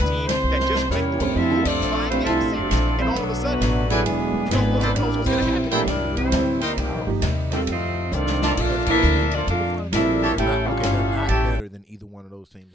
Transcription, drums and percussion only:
0.29 snare medium
0.29 ride medium
0.60 snare medium
0.75 snare medium
0.91 snare soft
0.91 hi-hat pedal medium
1.20 kick medium
1.20 crash medium
1.36 kick soft
1.65 kick medium
1.65 crash medium
1.82 hi-hat pedal medium
2.12 ride soft
2.26 kick soft
2.26 ride medium
2.71 kick soft
2.71 snare medium
2.71 hi-hat pedal medium
2.71 ride medium
3.16 kick soft
3.16 ride medium
3.61 kick soft
3.61 snare medium
3.61 hi-hat pedal soft
3.61 ride medium
3.90 ride soft
4.06 kick soft
4.06 ride medium
4.51 kick soft
4.51 snare medium
4.51 hi-hat pedal medium
4.51 ride medium
4.81 ride soft
4.96 kick soft
4.96 ride medium
5.26 kick medium
5.26 crash medium
5.42 hi-hat pedal medium
5.71 ride soft
5.87 kick soft
5.87 snare soft
5.87 ride medium
6.17 kick medium
6.17 ride soft
6.32 kick soft
6.32 snare medium
6.32 hi-hat pedal medium
6.32 ride medium
6.61 ride soft
6.77 kick soft
6.77 ride medium
7.22 kick soft
7.22 snare medium
7.22 hi-hat pedal medium
7.22 ride medium
7.52 snare soft
7.52 ride soft
7.67 kick soft
7.67 ride medium
8.12 hi-hat pedal medium
8.27 snare medium
8.42 snare medium
8.57 kick medium
8.57 crash medium
8.86 kick medium
8.86 crash medium
9.03 hi-hat pedal medium
9.31 ride soft
9.48 kick soft
9.48 ride medium
9.93 kick soft
9.93 snare medium
9.93 hi-hat pedal medium
9.93 ride medium
10.38 kick soft
10.38 ride medium
10.83 kick soft
10.83 snare medium
10.83 hi-hat pedal medium
10.83 ride medium
11.29 kick soft
11.29 ride medium

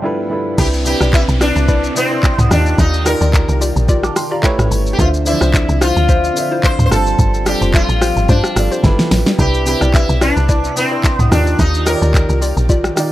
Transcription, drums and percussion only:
0.58 kick loud
0.58 crash loud
0.58 shaker medium
0.74 shaker medium
0.86 open hi-hat medium
0.86 shaker loud
1.01 cross-stick medium
1.01 shaker medium
1.13 kick loud
1.13 clap medium
1.13 shaker medium
1.28 shaker medium
1.41 cross-stick loud
1.41 open hi-hat medium
1.41 shaker medium
1.56 shaker soft
1.68 kick loud
1.68 shaker medium
1.84 shaker soft
1.96 open hi-hat medium
1.96 shaker loud
2.23 kick loud
2.23 clap medium
2.23 shaker medium
2.39 mid tom loud
2.39 shaker medium
2.51 cross-stick medium
2.51 open hi-hat medium
2.51 shaker loud
2.66 shaker soft
2.78 kick loud
2.78 shaker medium
2.94 shaker medium
3.06 cross-stick loud
3.06 open hi-hat medium
3.06 shaker loud
3.21 shaker medium
3.33 kick loud
3.33 clap loud
3.33 shaker medium
3.49 shaker medium
3.62 open hi-hat medium
3.62 shaker loud
3.76 shaker medium
3.89 kick loud
3.89 shaker medium
4.03 cross-stick medium
4.03 shaker medium
4.16 cross-stick medium
4.16 open hi-hat medium
4.16 shaker loud
4.44 kick loud
4.44 clap loud
4.44 shaker medium
4.59 cross-stick loud
4.59 mid tom medium
4.59 shaker medium
4.71 open hi-hat medium
4.71 shaker loud
4.86 shaker soft
4.99 kick loud
4.99 shaker medium
5.14 shaker medium
5.26 open hi-hat medium
5.26 shaker loud
5.41 cross-stick medium
5.41 shaker medium
5.54 kick loud
5.54 clap medium
5.54 shaker medium
5.69 shaker medium
5.81 cross-stick loud
5.81 open hi-hat medium
5.81 shaker medium
5.96 shaker soft
6.09 kick loud
6.09 shaker medium
6.24 shaker medium
6.37 open hi-hat medium
6.37 shaker loud
6.64 kick loud
6.64 clap loud
6.64 shaker medium
6.79 mid tom loud
6.79 shaker medium
6.91 cross-stick medium
6.91 open hi-hat medium
6.91 shaker loud
7.06 shaker soft
7.19 kick loud
7.19 shaker medium
7.34 shaker medium
7.46 cross-stick loud
7.46 open hi-hat medium
7.46 shaker loud
7.62 shaker medium
7.74 kick loud
7.74 clap medium
7.74 shaker medium
7.89 shaker medium
8.02 cross-stick loud
8.02 open hi-hat medium
8.02 shaker medium
8.17 shaker soft
8.29 kick loud
8.29 shaker medium
8.44 cross-stick loud
8.44 shaker medium
8.56 cross-stick loud
8.56 open hi-hat medium
8.56 shaker loud
8.72 shaker medium
8.84 kick loud
8.84 snare medium
8.84 shaker medium
8.99 snare medium
8.99 shaker medium
9.11 snare loud
9.11 open hi-hat medium
9.11 shaker loud
9.26 snare medium
9.26 shaker soft
9.39 kick loud
9.39 shaker medium
9.54 shaker medium
9.66 open hi-hat medium
9.66 shaker loud
9.81 cross-stick medium
9.81 shaker medium
9.94 kick loud
9.94 clap medium
9.94 shaker medium
10.09 shaker medium
10.21 cross-stick loud
10.21 open hi-hat medium
10.21 shaker loud
10.37 shaker soft
10.49 kick loud
10.49 shaker medium
10.64 shaker medium
10.77 open hi-hat medium
10.77 shaker loud
11.04 kick loud
11.04 clap loud
11.04 shaker medium
11.19 mid tom medium
11.19 shaker medium
11.32 cross-stick loud
11.32 open hi-hat medium
11.32 shaker loud
11.47 shaker soft
11.59 kick loud
11.59 shaker medium
11.74 shaker medium
11.86 cross-stick loud
11.86 open hi-hat medium
11.86 shaker loud
12.02 shaker medium
12.14 kick loud
12.14 clap medium
12.14 shaker medium
12.29 shaker medium
12.42 open hi-hat medium
12.42 shaker loud
12.57 shaker soft
12.69 kick loud
12.69 shaker medium
12.84 cross-stick loud
12.84 shaker medium
12.97 cross-stick loud
12.97 open hi-hat medium
12.97 shaker loud

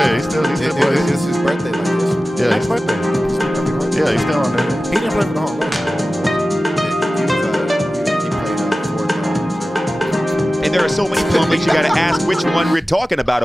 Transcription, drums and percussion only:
0.04 kick loud
0.04 shaker medium
0.19 shaker soft
0.30 high conga medium
0.30 shaker medium
0.44 cross-stick medium
0.44 shaker medium
0.56 kick medium
0.56 low conga medium
0.56 shaker medium
0.71 shaker medium
0.82 cross-stick loud
0.82 high conga soft
0.82 shaker medium
0.96 high conga medium
0.96 shaker medium
1.07 kick loud
1.07 low conga medium
1.07 shaker medium
1.22 high conga medium
1.22 shaker medium
1.33 shaker medium
1.48 cross-stick loud
1.48 shaker soft
1.59 kick medium
1.59 shaker medium
1.73 cross-stick medium
1.73 shaker soft
1.85 high conga medium
1.85 low conga medium
1.85 shaker medium
1.99 shaker medium
2.11 kick loud
2.11 shaker medium
2.25 shaker soft
2.37 high conga medium
2.37 shaker medium
2.51 cross-stick medium
2.51 shaker medium
2.63 kick medium
2.63 low conga medium
2.63 shaker medium
2.77 shaker medium
2.89 cross-stick loud
2.89 high conga soft
2.89 shaker medium
3.03 high conga medium
3.03 shaker medium
3.14 kick loud
3.14 low conga medium
3.14 shaker medium
3.29 high conga medium
3.29 shaker medium
3.40 cross-stick medium
3.40 shaker medium
3.55 shaker soft
3.66 kick loud
3.66 shaker medium
3.81 shaker medium
3.92 high conga medium
3.92 low conga medium
3.92 shaker loud
4.06 shaker medium
4.18 kick loud
4.18 shaker medium
4.32 shaker soft
4.44 high conga medium
4.44 shaker medium
4.58 cross-stick loud
4.58 shaker medium
4.70 kick medium
4.70 low conga medium
4.70 shaker medium
4.84 shaker medium
4.95 cross-stick loud
4.95 high conga soft
4.95 shaker medium
5.10 high conga medium
5.10 shaker medium
5.21 kick loud
5.21 low conga medium
5.21 shaker medium
5.36 high conga medium
5.36 shaker medium
5.47 shaker medium
5.61 cross-stick medium
5.61 shaker soft
5.73 kick loud
5.73 clap medium
5.73 shaker medium
5.87 cross-stick medium
5.87 shaker medium
5.99 high conga medium
5.99 low conga medium
5.99 shaker medium
6.13 shaker medium
6.25 kick loud
6.25 shaker medium
6.39 shaker soft
6.51 high conga medium
6.51 shaker medium
6.65 cross-stick loud
6.65 shaker medium
6.77 kick medium
6.77 low conga medium
6.77 shaker medium
6.91 shaker medium
7.02 cross-stick loud
7.02 high conga soft
7.02 shaker medium
7.16 high conga medium
7.16 shaker medium
7.28 kick loud
7.28 low conga medium
7.28 shaker medium
7.43 high conga medium
7.43 shaker medium
7.54 cross-stick medium
7.54 shaker medium
7.68 shaker soft
7.80 kick loud
7.80 shaker medium
7.94 shaker medium
8.06 high conga medium
8.06 low conga medium
8.06 shaker loud
8.20 shaker medium
8.32 kick loud
8.32 shaker medium
8.46 shaker soft
8.58 high conga medium
8.58 shaker medium
8.72 cross-stick loud
8.72 shaker medium
8.84 kick medium
8.84 low conga medium
8.84 shaker medium
8.98 shaker medium
9.09 cross-stick loud
9.09 high conga soft
9.09 shaker medium
9.24 high conga medium
9.24 shaker medium
9.35 kick loud
9.35 low conga medium
9.35 shaker medium
9.50 high conga medium
9.50 shaker medium
9.61 shaker medium
9.76 cross-stick medium
9.76 shaker soft
9.87 kick loud
9.87 shaker medium
10.01 cross-stick medium
10.01 shaker medium
10.13 high conga medium
10.13 low conga medium
10.13 shaker medium
10.27 shaker medium
10.39 kick loud
10.39 shaker medium
10.53 shaker soft
10.65 high conga medium
10.65 shaker medium
10.79 cross-stick loud
10.79 shaker medium
10.91 kick medium
10.91 low conga medium
10.91 shaker medium
11.05 shaker medium
11.16 cross-stick loud
11.16 high conga soft
11.16 shaker medium
11.31 high conga medium
11.31 shaker medium
11.42 kick loud
11.42 low conga medium
11.42 shaker medium
11.56 high conga medium
11.56 shaker medium
11.68 cross-stick medium
11.68 shaker medium
11.82 shaker soft
11.94 kick loud
11.94 shaker medium
12.08 shaker medium
12.20 high conga medium
12.20 low conga medium
12.20 shaker medium
12.34 shaker medium

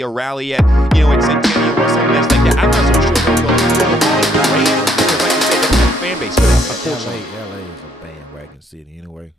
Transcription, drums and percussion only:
0.59 kick loud
0.91 kick loud
1.44 snare loud
2.30 snare soft
2.30 closed hi-hat medium
2.51 cross-stick medium
2.51 closed hi-hat medium
2.73 snare soft
2.73 closed hi-hat medium
2.94 closed hi-hat medium
3.15 snare medium
3.15 closed hi-hat medium
3.37 closed hi-hat medium
3.58 snare medium
3.58 closed hi-hat medium
3.70 closed hi-hat medium
3.75 closed hi-hat medium
3.80 cross-stick medium
3.80 closed hi-hat medium
4.01 snare medium
4.01 closed hi-hat medium
4.23 snare medium
4.23 closed hi-hat medium
4.44 snare medium
4.44 closed hi-hat medium
4.66 snare medium
4.66 closed hi-hat medium
4.87 snare medium
4.87 closed hi-hat medium
4.98 snare medium
5.09 snare medium
5.09 closed hi-hat medium
5.20 snare medium
5.30 snare loud
5.30 closed hi-hat medium
5.41 snare medium
5.41 closed hi-hat soft
5.46 closed hi-hat medium
5.51 snare loud
5.51 closed hi-hat medium
5.63 snare loud
5.73 snare medium
6.37 crash medium

